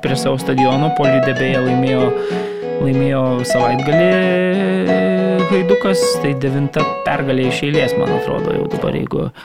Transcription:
0.05 0.26 F#2 medium
0.05 0.26 C#3 medium
0.05 0.27 E3 medium
0.05 0.26 A#3 medium
0.05 0.27 C#4 medium
0.05 0.27 F#4 medium
0.38 0.49 F#2 medium
0.38 0.49 C#3 medium
0.38 0.49 E3 medium
0.38 0.50 A#3 medium
0.38 0.50 C#4 medium
0.38 0.50 F#4 medium
0.58 0.70 G#5 medium
0.70 0.91 F#2 medium
0.70 0.91 C#3 medium
0.70 0.91 E3 medium
0.70 0.91 A#3 medium
0.70 0.91 C#4 medium
0.70 0.91 F#4 medium
0.70 1.01 F#5 medium
1.03 1.14 F#2 medium
1.03 1.14 C#3 medium
1.03 1.14 E3 medium
1.03 1.14 A#3 medium
1.03 1.14 C#4 medium
1.03 1.14 F#4 medium
1.03 1.22 E5 medium
1.23 1.34 C#5 medium
1.34 1.55 B2 medium
1.34 1.55 F#3 medium
1.34 1.55 A3 medium
1.34 1.55 D4 medium
1.34 1.55 F#4 medium
1.34 1.53 D5 medium
1.54 1.66 C#5 medium
1.65 1.77 B2 medium
1.65 1.77 F#3 medium
1.65 1.77 A3 medium
1.65 1.77 D4 medium
1.65 1.77 F#4 medium
1.65 1.86 B4 medium
1.87 1.98 A4 medium
1.98 2.19 B2 medium
1.98 2.19 F#3 medium
1.98 2.19 A3 medium
1.98 2.19 D4 medium
1.98 2.19 F#4 medium
1.98 2.91 G#4 medium
2.30 2.41 B2 medium
2.30 2.41 F#3 medium
2.30 2.41 A3 medium
2.30 2.41 D4 medium
2.30 2.41 F#4 medium
2.62 2.82 E3 medium
2.62 2.83 B3 medium
2.62 2.83 C#4 medium
2.62 2.83 G#4 medium
2.93 3.05 E3 medium
2.93 3.05 B3 medium
2.93 3.05 C#4 medium
2.93 3.05 G#4 medium
3.25 3.46 E3 medium
3.25 3.47 B3 medium
3.25 3.47 C#4 medium
3.25 3.47 G#4 medium
3.39 3.48 B4 medium
3.50 3.59 E5 medium
3.58 3.69 E3 medium
3.58 3.69 B3 medium
3.58 3.69 C#4 medium
3.58 3.70 G#4 medium
3.58 3.78 G#5 loud
3.79 3.90 F#5 loud
3.90 4.11 A2 medium
3.90 4.11 C#3 medium
3.90 4.11 E3 medium
3.90 4.11 A3 medium
3.90 4.11 C#4 medium
3.90 4.11 F#4 medium
3.90 4.10 E5 medium
4.12 4.18 C#5 loud
4.22 4.33 A2 medium
4.22 4.33 C#3 medium
4.22 4.33 E3 medium
4.22 4.33 A3 medium
4.22 4.33 C#4 medium
4.22 4.33 F#4 medium
4.53 4.74 A2 medium
4.53 4.74 C#3 medium
4.53 4.74 E3 medium
4.53 4.74 A3 medium
4.53 4.75 C#4 medium
4.53 4.75 F#4 medium
4.86 4.97 A2 medium
4.86 4.97 C#3 medium
4.86 4.98 E3 medium
4.86 4.98 A3 medium
4.86 4.97 C#4 medium
4.86 4.98 F#4 medium
4.86 5.36 E5 medium
5.17 5.38 E3 medium
5.17 5.38 B3 medium
5.17 5.39 C#4 medium
5.17 5.39 G#4 medium
5.39 5.52 C#5 loud
5.49 5.61 E3 medium
5.49 5.61 B3 medium
5.49 5.61 C#4 medium
5.49 5.61 G#4 medium
5.49 5.69 B4 medium
5.71 6.00 B4 medium
5.81 6.02 E3 medium
5.81 6.03 B3 medium
5.81 6.03 C#4 medium
5.81 6.03 G#4 medium
6.02 6.37 C#5 loud
6.13 6.25 E3 medium
6.13 6.25 B3 medium
6.13 6.25 C#4 medium
6.13 6.25 G#4 medium
6.46 6.67 A2 medium
6.46 6.67 C#3 medium
6.46 6.67 E3 medium
6.46 6.67 A3 medium
6.46 6.67 C#4 medium
6.46 6.67 F#4 medium
6.79 6.90 A2 medium
6.79 6.90 C#3 medium
6.79 6.90 E3 medium
6.79 6.90 A3 medium
6.79 6.90 C#4 medium
6.79 6.90 F#4 medium
6.79 7.73 C#5 loud
7.12 7.32 A2 medium
7.12 7.32 C#3 medium
7.12 7.32 E3 medium
7.12 7.32 A3 medium
7.12 7.32 C#4 medium
7.12 7.32 F#4 medium
7.43 7.54 A2 medium
7.43 7.54 C#3 medium
7.43 7.54 E3 medium
7.43 7.54 A3 medium
7.43 7.54 C#4 medium
7.43 7.54 F#4 medium
7.74 7.95 A2 medium
7.74 7.95 C#3 medium
7.74 7.95 E3 medium
7.74 7.95 A3 medium
7.74 7.95 C#4 medium
7.74 7.95 F#4 medium
7.74 8.07 B4 loud
8.06 8.18 A2 medium
8.06 8.18 C#3 medium
8.06 8.18 E3 medium
8.06 8.18 A3 medium
8.06 8.18 C#4 medium
8.06 8.18 F#4 medium
8.06 8.61 A4 medium
8.38 8.59 A2 soft
8.38 8.59 C#3 medium
8.38 8.59 E3 medium
8.38 8.59 A3 medium
8.38 8.59 C#4 medium
8.38 8.59 F#4 medium
8.61 8.86 G#4 medium
8.70 8.81 A2 medium
8.70 8.82 C#3 medium
8.70 8.82 E3 medium
8.70 8.82 A3 medium
8.70 8.82 C#4 medium
8.70 8.82 F#4 medium

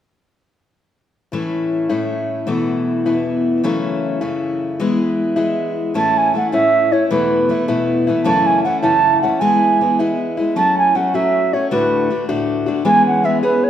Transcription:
1.32 1.90 A2 medium
1.32 1.90 E3 medium
1.32 1.89 A3 medium
1.32 1.88 C#4 medium
1.32 1.89 E4 medium
1.89 2.46 A2 soft
1.89 2.47 E3 soft
1.89 2.47 A3 soft
1.89 2.47 C#4 soft
1.89 2.47 E4 medium
2.47 3.05 E2 medium
2.47 3.05 B2 medium
2.47 3.06 E3 medium
2.47 3.05 A3 medium
2.47 3.04 B3 medium
2.47 3.05 E4 medium
3.06 3.63 E2 soft
3.06 3.64 B2 medium
3.06 3.63 E3 soft
3.06 3.63 A3 soft
3.06 3.64 B3 medium
3.06 3.64 E4 medium
3.64 4.21 F#2 medium
3.64 4.21 C#3 medium
3.64 4.22 E3 medium
3.64 4.20 A3 medium
3.64 4.20 C#4 medium
3.64 4.21 E4 medium
4.21 4.80 F#2 soft
4.21 4.80 C#3 soft
4.21 4.79 E3 medium
4.21 4.79 A3 medium
4.21 4.79 C#4 medium
4.21 4.81 E4 medium
4.80 5.37 E3 medium
4.80 5.36 G#3 medium
4.80 5.35 B3 medium
4.80 5.36 E4 medium
5.36 5.95 E3 medium
5.36 5.95 G#3 medium
5.36 5.95 B3 medium
5.36 5.95 E4 medium
5.94 6.34 A2 medium
5.94 6.33 E3 medium
5.94 6.34 A3 medium
5.94 6.34 C#4 medium
5.94 6.36 E4 medium
5.94 6.19 A5 medium
6.18 6.35 G#5 medium
6.34 6.52 E3 soft
6.34 6.52 A3 soft
6.34 6.52 C#4 medium
6.34 6.51 E4 soft
6.34 6.52 F#5 medium
6.52 6.93 A2 soft
6.52 7.10 E3 medium
6.52 6.93 A3 soft
6.52 6.92 C#4 medium
6.52 6.92 E4 medium
6.52 6.94 E5 medium
6.92 7.10 A3 soft
6.92 7.11 C#4 soft
6.92 7.10 E4 soft
6.92 7.10 C#5 medium
7.10 7.50 E2 medium
7.10 7.50 B2 medium
7.10 7.48 E3 medium
7.10 7.48 A3 medium
7.10 7.48 B3 medium
7.10 7.50 E4 medium
7.10 7.64 B4 medium
7.49 7.67 E3 soft
7.49 7.67 A3 soft
7.49 7.67 B3 medium
7.49 7.67 E4 medium
7.68 8.08 E2 medium
7.68 8.08 B2 medium
7.68 8.09 E3 medium
7.68 8.08 A3 medium
7.68 8.07 B3 medium
7.68 8.07 E4 medium
8.07 8.24 E3 soft
8.07 8.24 A3 soft
8.07 8.25 B3 soft
8.07 8.25 E4 medium
8.24 8.64 F#2 medium
8.24 8.65 C#3 medium
8.24 8.63 E3 medium
8.24 8.64 A3 medium
8.24 8.64 C#4 medium
8.24 8.65 E4 medium
8.24 8.48 A5 medium
8.46 8.63 G#5 medium
8.64 8.82 E3 soft
8.64 8.82 A3 medium
8.64 8.82 C#4 medium
8.64 8.81 E4 medium
8.64 8.81 F#5 medium
8.82 9.23 F#2 soft
8.82 9.23 C#3 soft
8.82 9.23 E3 medium
8.82 9.23 A3 medium
8.82 9.22 C#4 medium
8.82 9.21 E4 medium
8.82 9.19 A5 medium
9.22 9.40 E3 soft
9.22 9.41 A3 soft
9.22 9.41 C#4 soft
9.22 9.41 E4 soft
9.22 9.41 F#5 medium
9.40 9.80 E3 medium
9.40 9.80 G#3 medium
9.40 9.81 B3 medium
9.40 9.81 E4 medium
9.40 9.98 G#5 medium
9.81 9.99 E3 soft
9.81 9.99 G#3 soft
9.81 9.98 B3 medium
9.81 9.98 E4 soft
9.99 10.39 E3 soft
9.99 10.38 G#3 medium
9.99 10.37 B3 medium
9.99 10.36 E4 medium
10.37 10.56 G#3 soft
10.37 10.56 B3 soft
10.37 10.55 E4 medium
10.56 10.94 F#3 medium
10.56 10.95 A3 medium
10.56 10.94 C#4 medium
10.56 10.95 F#4 medium
10.56 10.76 A5 medium
10.79 10.97 G#5 medium
10.95 11.13 F#3 soft
10.95 11.13 A3 medium
10.95 11.13 C#4 soft
10.95 11.13 F#4 medium
10.95 11.16 F#5 medium
11.14 11.53 F#3 soft
11.14 11.53 A3 soft
11.14 11.53 C#4 medium
11.14 11.52 F#4 medium
11.14 11.55 E5 medium
11.53 11.71 A3 soft
11.53 11.72 C#4 soft
11.53 11.71 F#4 soft
11.53 11.71 C#5 medium
11.71 12.10 D2 medium
11.71 12.10 A2 medium
11.71 12.09 D3 medium
11.71 12.10 A3 medium
11.71 12.09 D4 medium
11.71 12.11 F#4 medium
11.71 12.25 B4 medium
12.10 12.28 D3 soft
12.10 12.28 A3 medium
12.10 12.28 D4 soft
12.10 12.27 F#4 soft
12.29 12.68 D2 medium
12.29 12.68 A2 medium
12.29 12.67 D3 medium
12.29 12.66 A3 medium
12.29 12.67 D4 medium
12.29 12.65 F#4 medium
12.66 12.84 D3 soft
12.66 12.85 A3 soft
12.66 12.85 D4 soft
12.66 12.85 F#4 soft
12.85 13.44 E3 medium
12.85 13.22 G#3 medium
12.85 13.24 B3 medium
12.85 13.25 C#4 medium
12.85 13.24 G#4 medium
12.85 13.05 G#5 medium
13.07 13.26 F#5 medium
13.24 13.42 G#3 medium
13.24 13.42 B3 medium
13.24 13.42 C#4 medium
13.24 13.41 G#4 medium
13.24 13.42 E5 medium
13.43 13.69 E3 soft
13.43 13.69 G#3 soft
13.43 13.69 B3 medium
13.43 13.69 C#4 medium
13.43 13.69 G#4 medium
13.43 13.65 B4 medium
13.64 13.69 C#5 medium

